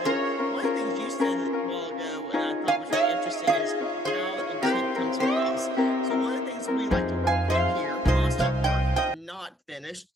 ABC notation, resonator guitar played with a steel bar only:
X:1
M:4/4
L:1/8
Q:"Swing" 1/4=105
K:Cphr
V:1 name="Resonator guitar played with a steel bar"
[Bd]4 z4 | z [fa] [df]2 [Ae]2 [Ad]2 | [Gc]2 [c=e]4- [ce] z | z [fa] [cf]2 [ce] [df] [eg] [eg] |]